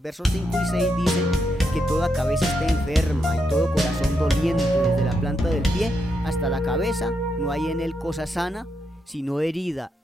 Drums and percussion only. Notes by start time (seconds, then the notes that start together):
0.25 kick, closed hi-hat
0.52 closed hi-hat
0.79 closed hi-hat
1.06 snare, closed hi-hat
1.33 kick, closed hi-hat
1.60 kick, closed hi-hat
1.88 closed hi-hat
2.14 closed hi-hat
2.42 snare, closed hi-hat
2.68 kick, closed hi-hat
2.96 kick, closed hi-hat
3.23 closed hi-hat
3.50 closed hi-hat
3.77 snare, closed hi-hat
4.04 kick, closed hi-hat
4.31 kick, closed hi-hat
4.58 snare
4.84 high tom
4.98 high tom
5.12 mid tom
5.39 floor tom
5.52 floor tom
5.65 kick, crash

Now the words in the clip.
versos 5 y 6 dicen que toda cabeza esté enferma y todo corazón doliente desde la planta del pie hasta la cabeza, no hay en él cosa sana, sino herida,